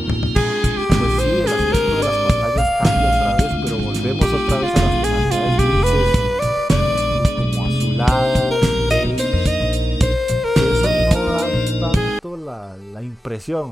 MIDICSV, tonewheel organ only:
0, 0, Header, 1, 2, 480
1, 0, Start_track
1, 0, Tempo, 551471
1, 312, Time_signature, 7, 3, 24, 8
1, 10610, End_track
2, 0, Start_track
2, 0, Title_t, "Tonewheel organ"
2, 0, Program_c, 0, 16
2, 0, Note_on_c, 0, 58, 73
2, 0, Note_on_c, 0, 60, 68
2, 0, Note_on_c, 0, 63, 66
2, 0, Note_on_c, 0, 65, 77
2, 318, Note_off_c, 0, 58, 0
2, 319, Note_off_c, 0, 60, 0
2, 319, Note_off_c, 0, 65, 0
2, 320, Note_off_c, 0, 63, 0
2, 332, Note_on_c, 0, 56, 74
2, 332, Note_on_c, 0, 62, 65
2, 333, Note_on_c, 0, 60, 68
2, 334, Note_on_c, 0, 65, 79
2, 733, Note_off_c, 0, 56, 0
2, 733, Note_off_c, 0, 62, 0
2, 734, Note_off_c, 0, 60, 0
2, 734, Note_off_c, 0, 65, 0
2, 809, Note_on_c, 0, 60, 58
2, 810, Note_on_c, 0, 56, 59
2, 811, Note_on_c, 0, 62, 56
2, 812, Note_on_c, 0, 65, 68
2, 1212, Note_off_c, 0, 56, 0
2, 1212, Note_off_c, 0, 60, 0
2, 1213, Note_off_c, 0, 62, 0
2, 1213, Note_off_c, 0, 65, 0
2, 1273, Note_on_c, 0, 56, 61
2, 1276, Note_on_c, 0, 60, 57
2, 1278, Note_on_c, 0, 62, 58
2, 1279, Note_on_c, 0, 67, 69
2, 2095, Note_off_c, 0, 56, 0
2, 2096, Note_off_c, 0, 60, 0
2, 2097, Note_off_c, 0, 62, 0
2, 2098, Note_off_c, 0, 67, 0
2, 2476, Note_on_c, 0, 60, 59
2, 2477, Note_on_c, 0, 68, 72
2, 2478, Note_on_c, 0, 56, 63
2, 2479, Note_on_c, 0, 62, 60
2, 2885, Note_off_c, 0, 60, 0
2, 2886, Note_off_c, 0, 56, 0
2, 2886, Note_off_c, 0, 62, 0
2, 2886, Note_off_c, 0, 68, 0
2, 2944, Note_on_c, 0, 60, 58
2, 2945, Note_on_c, 0, 56, 68
2, 2946, Note_on_c, 0, 62, 59
2, 2947, Note_on_c, 0, 65, 73
2, 3662, Note_off_c, 0, 62, 0
2, 3665, Note_off_c, 0, 56, 0
2, 3665, Note_off_c, 0, 65, 0
2, 3667, Note_off_c, 0, 60, 0
2, 3673, Note_on_c, 0, 59, 69
2, 3673, Note_on_c, 0, 62, 67
2, 3675, Note_on_c, 0, 56, 76
2, 3676, Note_on_c, 0, 65, 87
2, 4083, Note_off_c, 0, 59, 0
2, 4083, Note_off_c, 0, 62, 0
2, 4085, Note_off_c, 0, 56, 0
2, 4085, Note_off_c, 0, 65, 0
2, 4140, Note_on_c, 0, 59, 62
2, 4142, Note_on_c, 0, 62, 59
2, 4145, Note_on_c, 0, 56, 64
2, 4149, Note_on_c, 0, 68, 72
2, 4557, Note_off_c, 0, 59, 0
2, 4558, Note_off_c, 0, 62, 0
2, 4559, Note_off_c, 0, 56, 0
2, 4561, Note_off_c, 0, 68, 0
2, 4629, Note_on_c, 0, 56, 66
2, 4630, Note_on_c, 0, 62, 61
2, 4632, Note_on_c, 0, 59, 58
2, 4632, Note_on_c, 0, 68, 71
2, 5453, Note_off_c, 0, 56, 0
2, 5453, Note_off_c, 0, 62, 0
2, 5454, Note_off_c, 0, 59, 0
2, 5454, Note_off_c, 0, 68, 0
2, 5841, Note_on_c, 0, 56, 61
2, 5842, Note_on_c, 0, 59, 58
2, 5842, Note_on_c, 0, 62, 59
2, 5842, Note_on_c, 0, 68, 70
2, 6248, Note_off_c, 0, 56, 0
2, 6248, Note_off_c, 0, 59, 0
2, 6248, Note_off_c, 0, 62, 0
2, 6248, Note_off_c, 0, 68, 0
2, 6317, Note_on_c, 0, 62, 58
2, 6318, Note_on_c, 0, 56, 60
2, 6318, Note_on_c, 0, 59, 57
2, 6322, Note_on_c, 0, 68, 71
2, 7028, Note_off_c, 0, 62, 0
2, 7030, Note_on_c, 0, 58, 74
2, 7033, Note_on_c, 0, 63, 69
2, 7035, Note_off_c, 0, 56, 0
2, 7035, Note_off_c, 0, 59, 0
2, 7037, Note_off_c, 0, 68, 0
2, 7038, Note_on_c, 0, 62, 69
2, 7039, Note_on_c, 0, 67, 79
2, 7442, Note_off_c, 0, 58, 0
2, 7444, Note_off_c, 0, 63, 0
2, 7446, Note_off_c, 0, 62, 0
2, 7447, Note_off_c, 0, 67, 0
2, 7515, Note_on_c, 0, 67, 66
2, 7516, Note_on_c, 0, 63, 59
2, 7517, Note_on_c, 0, 62, 59
2, 7518, Note_on_c, 0, 58, 63
2, 7925, Note_off_c, 0, 63, 0
2, 7925, Note_off_c, 0, 67, 0
2, 7926, Note_off_c, 0, 58, 0
2, 7926, Note_off_c, 0, 62, 0
2, 7993, Note_on_c, 0, 58, 65
2, 7993, Note_on_c, 0, 62, 60
2, 7996, Note_on_c, 0, 63, 61
2, 7996, Note_on_c, 0, 70, 73
2, 8815, Note_off_c, 0, 58, 0
2, 8816, Note_off_c, 0, 62, 0
2, 8817, Note_off_c, 0, 63, 0
2, 8817, Note_off_c, 0, 70, 0
2, 9192, Note_on_c, 0, 62, 63
2, 9194, Note_on_c, 0, 63, 61
2, 9195, Note_on_c, 0, 58, 65
2, 9196, Note_on_c, 0, 67, 73
2, 9604, Note_off_c, 0, 62, 0
2, 9604, Note_off_c, 0, 63, 0
2, 9605, Note_off_c, 0, 58, 0
2, 9606, Note_off_c, 0, 67, 0
2, 9676, Note_on_c, 0, 62, 58
2, 9678, Note_on_c, 0, 58, 67
2, 9684, Note_on_c, 0, 70, 74
2, 9685, Note_on_c, 0, 63, 60
2, 10382, Note_off_c, 0, 63, 0
2, 10392, Note_on_c, 0, 63, 66
2, 10394, Note_off_c, 0, 62, 0
2, 10394, Note_on_c, 0, 79, 84
2, 10395, Note_off_c, 0, 58, 0
2, 10395, Note_on_c, 0, 56, 74
2, 10395, Note_on_c, 0, 60, 71
2, 10398, Note_off_c, 0, 70, 0
2, 10610, Note_off_c, 0, 56, 0
2, 10610, Note_off_c, 0, 60, 0
2, 10610, Note_off_c, 0, 63, 0
2, 10610, Note_off_c, 0, 79, 0
2, 10610, End_track
0, 0, End_of_file